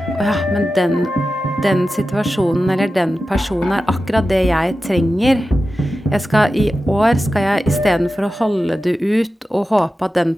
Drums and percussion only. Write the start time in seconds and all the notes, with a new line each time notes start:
0.07 taiko low-mid, taiko high
0.21 taiko low-mid
0.35 taiko low-mid, taiko high
0.48 taiko low-mid, taiko high
0.62 taiko high
0.89 taiko high
1.03 taiko high
1.16 taiko mid, taiko high
1.44 taiko mid, taiko high
1.58 taiko mid, taiko high
1.72 taiko mid, taiko high
1.99 taiko mid, taiko high
2.13 taiko mid
2.26 taiko mid, taiko high
2.39 taiko mid
2.53 taiko mid, taiko high
2.66 taiko mid, taiko high
2.80 taiko high
3.08 taiko high
3.21 taiko high
3.35 taiko rim, taiko, taiko high
3.62 taiko rim, taiko high
3.76 taiko high
3.89 taiko low-mid, taiko high
4.16 taiko, taiko low-mid, taiko high
4.43 taiko, taiko high
4.71 taiko high
4.85 taiko high
4.97 taiko low-mid, taiko high
5.24 taiko low-mid, taiko high
5.39 taiko high
5.51 taiko, taiko low-mid, taiko mid, taiko high
5.79 taiko low-mid, taiko mid, taiko high
5.92 taiko high
6.06 taiko low-mid, taiko mid, taiko high
6.32 taiko low-mid, taiko mid
6.47 taiko high
6.58 taiko, taiko low-mid, taiko mid, taiko high
6.73 taiko low-mid, taiko mid
6.86 taiko low-mid, taiko mid, taiko high
6.99 taiko high
7.13 taiko low-mid, taiko mid, taiko high
7.26 taiko low-mid, taiko mid
7.40 taiko high
7.53 taiko high
7.66 taiko, taiko low-mid, taiko mid, taiko high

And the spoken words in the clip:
å ja, men den, den situasjonen eller den personen er akkurat det jeg trenger. Jeg skal, I år skal jeg istedenfor å holde det ut og håpe at den